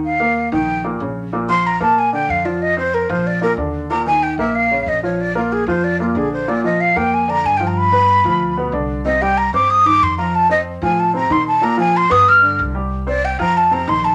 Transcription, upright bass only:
\new Staff \with { instrumentName = "Upright bass" } { \clef bass \time 4/4 \key ees \major \tempo 4 = 187 ees,4. bes,,4. bes,,4~ | bes,,4. bes,4. f,4~ | f,4. bes,,4. ees,4~ | ees,4. bes,,4. bes,,4~ |
bes,,4. f,4. bes,,4~ | bes,,4. f,4. g,4~ | g,4. d,4. c,4~ | c,4. g,4. f,4~ |
f,4. a,4. bes,4~ | bes,4. g,4. c,4~ | c,4. f,4. bes,,4 | }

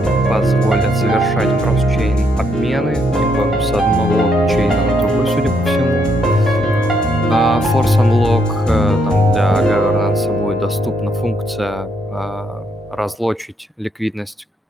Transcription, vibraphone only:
\new Staff \with { instrumentName = "Vibraphone" } { \time 4/4 \key aes \major \tempo 4 = 154 << { r1 | r2. f''8 aes''8 | r1 | r1 |
r1 | r2. aes''4 | r1 | r1 | } \\ { <bes' ees'' f'' c'''>1~ | <bes' ees'' f'' c'''>2. <bes' c'' ees'' f''>4 | <aes' f'' c'''>1~ | <aes' f'' c'''>1 |
<bes' ees'' f'' c'''>1~ | <bes' ees'' f'' c'''>2. <bes' c'' ees'' ges''>4 | <bes' c'' ees'' f''>1~ | <bes' c'' ees'' f''>1 | } >> }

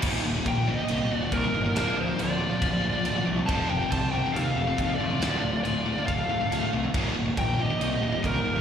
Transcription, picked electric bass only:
\new Staff \with { instrumentName = "Picked electric bass" } { \clef bass \time 4/4 \key ees \lydian \tempo 4 = 139 ees,,8 ees,,8 bes,,4 c,8 ees,,8 c,8 g,,8 | d,,8 d,,8 d,,4 d,,4 d,,8 c,8 | f,,8 f,,8 c,4 ees,8 f,,8 ees,8 a,,8 | d,,8 d,,8 d,,4 d,,4 d,,8 c,8 |
ees,,8 ees,,8 bes,,4 c,8 ees,,8 c,8 ees,,8 | }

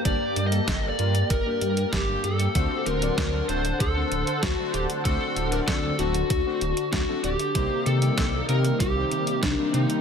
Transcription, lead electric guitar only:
\new Staff \with { instrumentName = "Lead electric guitar" } { \time 4/4 \key d \phrygian \tempo 4 = 96 \tuplet 3/2 { d''4 ees''8~ ees''8 d''4 } bes'4 g'8 a'8~ | a'8 bes'4 c''8 a'4 fis'8 g'8 | a'8. bes'16 a'8 fis'4. fis'8 g'8~ | g'8 a'4 bes'8 g'4 d'8 ees'8 | }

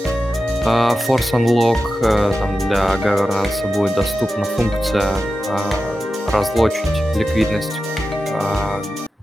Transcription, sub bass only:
\new Staff \with { instrumentName = "Sub bass" } { \clef bass \time 4/4 \key ees \major \tempo 4 = 106 bes,,8 r16 bes,,16 r2 des,16 r16 bes,,16 r16 | aes,,8 r16 aes,,16 r2. | aes,,8 r16 aes,,16 r2 r8 ees,16 r16 | ees,8 r16 ees,16 r2. | }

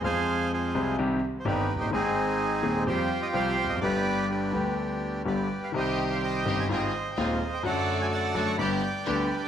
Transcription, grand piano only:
\new Staff \with { instrumentName = "Grand piano" } { \clef bass \time 4/4 \key c \minor \tempo 4 = 127 <f, f aes c' aes'>4. <c, c f aes c' aes'>8 <c, c ees g c' g'>8 r8 <g,, g, ees g c' g'>8 r32 f,,32 fis,,32 g,,32 | <aes,, aes, ees aes c' aes'>4. <ees,, ees, ees aes c' aes'>8 <f, f g c' g'>8 r8 <c, c f g c' g'>8 r32 e,32 f,32 fis,32 | <g,, g, d g b g'>4. <d, d g b g'>4. <g,, g, d g b g'>8 r8 | <c, c ees g c' g'>4. <g,, g, ees g c' g'>8 <aes,, aes, ees aes c' f'>8 r8 <ees,, ees, ees aes c' f'>8 r8 |
<fis, d fis a fis'>4. <fis, d fis a fis'>8 <g,, g, d g b g'>8 r8 <d, d g b g'>8 r8 | }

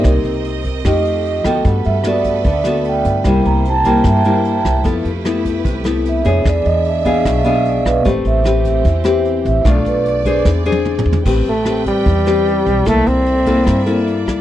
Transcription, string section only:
\new Staff \with { instrumentName = "String section" } { \time 4/4 \key a \minor \tempo 4 = 150 << { ees''1 | b'1 | c''1 | <a b'>1 |
e''1 | c'1 | d''1 | g''1 |
<bes e''>1 | } \\ { <c' bes'>2 <a g'>2 | <a a'>1 | <bes e'>1 | g'1 |
<d' gis'>1 | g'1 | a'2 <bis gis'>2 | <c' b'>1 |
<a' d''>1 | } >> }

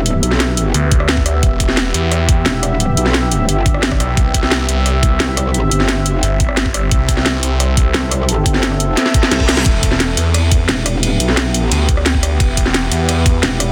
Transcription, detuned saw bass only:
\new Staff \with { instrumentName = "Detuned saw bass" } { \clef bass \time 4/4 \key e \minor \tempo 4 = 175 r2 d,2 | e,,4. e,4. r4 | r2. r8 b,,8 | c,4. c,4. r4 |
r2 g,,2 | c,4. c,4. r4 | r1 | e,,4. e,4. r4 |
r2 d,2 | e,,4. e,4. r4 | }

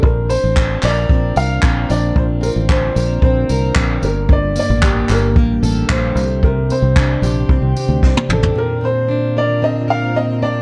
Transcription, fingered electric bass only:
\new Staff \with { instrumentName = "Fingered electric bass" } { \clef bass \time 4/4 \key bes \major \tempo 4 = 113 bes,,8. a,,8. bes,,8 bes,,8 c,8 bes,,8 bes,,8 | bes,,8. a,,8. bes,,8 bes,,8 c,8 bes,,8 g,,8~ | g,,8. a,,8. g,,8 a,,8 a,,8 bes,,8 c,8~ | c,8. c,8. bes,,8 c,16 c,16 r16 d,16 c,16 r16 a,,8 |
r1 | }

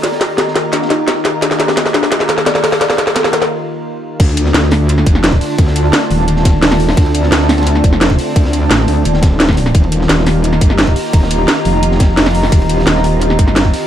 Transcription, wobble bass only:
\new Staff \with { instrumentName = "Wobble bass" } { \clef bass \time 4/4 \key d \phrygian \tempo 4 = 173 r1 | r1 | r1 | d,4 d,4. f,,4 r8 |
d,4 r8 ees,,2~ ees,,8 | d,4 d,4. f,,4 r8 | d,4 a,,8 d,8 ees,,2 | ees,,4 ees,,4. g,,4 r8 |
ees,,4 r8 f,,2~ f,,8 | ees,,4 ees,,4. g,,4 r8 | }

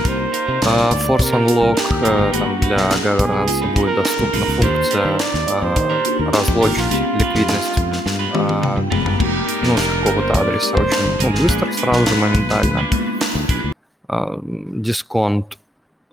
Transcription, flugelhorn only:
\new Staff \with { instrumentName = "Flugelhorn" } { \time 4/4 \key f \dorian \tempo 4 = 105 c''4 d''4 \tuplet 3/2 { bes'4 bes'8 } g'4 | ges'4 r8 aes'8~ \tuplet 3/2 { aes'8. r16 bes'8~ } bes'4 | c''4 d''8. c''4 bes'16 g'8. f'16~ | f'2.~ f'8 r8 |
g'4 \tuplet 3/2 { bes'4 c''8 d''4 c''8~ } c''8 aes'8~ | aes'8 r2. r8 | }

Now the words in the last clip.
А, Force Unlock, э, там для governance будет доступна функция а, разлочить ликвидность а, ну, с какого-то адреса очень ну, быстро, сразу же, моментально. Дисконт